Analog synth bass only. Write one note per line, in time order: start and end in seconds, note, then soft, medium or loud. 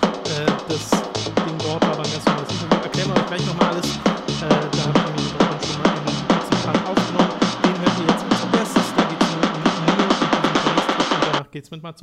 0.25 0.43 A1 medium
0.70 0.87 A1 medium
1.15 1.23 A1 loud
1.26 1.43 A1 medium
1.59 1.77 A1 medium
2.04 2.22 A1 medium
2.49 2.66 A1 medium
2.94 3.03 D2 loud
3.05 3.22 D2 medium
3.39 3.56 D2 medium
3.83 4.01 D2 medium
4.28 4.46 D2 medium
4.73 4.82 D2 loud
4.84 5.01 D2 medium
5.18 5.35 D2 medium
5.62 5.80 D1 medium
6.07 6.25 D2 loud
6.52 6.61 B1 loud
6.63 6.81 B1 medium
6.97 7.14 B1 medium
7.42 7.59 B1 medium
7.86 8.04 B1 medium
8.31 8.40 B1 loud
8.42 8.60 B1 medium
8.76 8.93 B1 loud
9.21 9.38 B1 medium
9.65 9.83 B1 medium
10.10 10.19 E1 loud
10.21 10.39 E1 medium
10.55 10.72 E1 loud
11.00 11.17 E1 medium